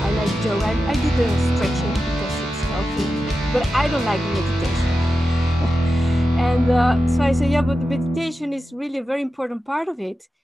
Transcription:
0.00 0.18 C#2 medium
0.00 0.91 A2 medium
0.00 0.91 E3 medium
0.00 0.92 A3 medium
0.26 0.53 A1 medium
0.26 snare loud
0.26 closed hi-hat medium
0.45 snare soft
0.60 0.86 D#2 medium
0.60 kick medium
0.60 closed hi-hat medium
0.93 1.20 E1 medium
0.93 1.92 E2 medium
0.93 1.93 B2 medium
0.93 1.93 E3 medium
0.93 kick loud
0.93 closed hi-hat medium
1.29 1.54 E1 medium
1.29 closed hi-hat medium
1.62 1.87 C#2 medium
1.62 snare medium
1.62 closed hi-hat medium
1.94 2.21 D2 medium
1.94 3.27 D3 medium
1.94 3.28 A3 medium
1.94 3.26 D4 medium
1.94 kick medium
1.94 closed hi-hat soft
2.29 2.80 D2 medium
2.29 closed hi-hat medium
2.63 kick medium
2.63 closed hi-hat medium
2.97 3.23 D2 medium
2.97 snare medium
2.97 closed hi-hat medium
3.15 snare soft
3.27 3.56 D2 medium
3.27 3.61 D3 medium
3.27 3.60 A3 medium
3.27 3.60 D4 medium
3.27 kick medium
3.27 closed hi-hat soft
3.62 3.90 A1 medium
3.62 4.64 A2 medium
3.62 4.64 E3 medium
3.62 4.65 A3 medium
3.62 kick loud
3.62 closed hi-hat medium
3.99 4.24 A1 medium
3.99 closed hi-hat soft
4.32 4.57 F#1 medium
4.32 snare soft
4.63 7.69 E1 medium
4.63 8.13 E2 medium
4.63 8.15 B2 medium
4.63 8.17 E3 medium
4.63 kick medium
4.63 crash medium

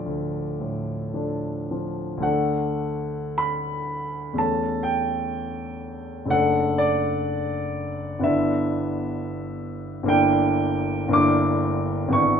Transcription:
0.00 0.61 A2 soft
0.00 1.14 F3 soft
0.00 1.15 D4 soft
0.00 1.15 A4 soft
0.00 1.13 D5 medium
0.06 2.16 D2 soft
0.61 1.48 A2 soft
1.14 1.66 F3 soft
1.14 1.67 D4 soft
1.14 1.67 A4 soft
1.71 2.26 F3 soft
2.17 4.33 D2 soft
2.17 4.34 A3 soft
2.21 4.35 D4 soft
2.21 4.36 A4 soft
2.21 3.40 F#5 medium
3.38 4.39 B5 medium
4.33 6.26 E2 soft
4.33 6.26 A3 soft
4.33 6.28 C#4 soft
4.38 6.29 A4 soft
4.38 4.86 A5 medium
4.83 6.32 G5 medium
6.26 8.19 F#1 medium
6.26 8.20 A3 soft
6.26 8.21 D4 soft
6.30 8.22 A4 soft
6.30 6.80 F#5 medium
6.78 8.26 D5 medium
8.19 10.02 G1 medium
8.19 10.05 B3 soft
8.19 10.06 D4 soft
8.24 10.07 E4 soft
8.24 9.63 E5 medium
10.03 11.07 G1 medium
10.03 11.09 A#3 medium
10.03 11.11 D4 medium
10.08 11.12 E4 soft
10.08 11.15 G5 loud
11.08 12.09 G1 medium
11.08 12.10 A#3 medium
11.08 12.11 D4 medium
11.13 12.12 E4 medium
11.13 12.15 D6 loud
12.08 12.39 G#1 medium
12.08 12.39 B3 soft
12.12 12.39 D4 soft
12.12 12.39 E4 medium
12.12 12.39 C#6 loud

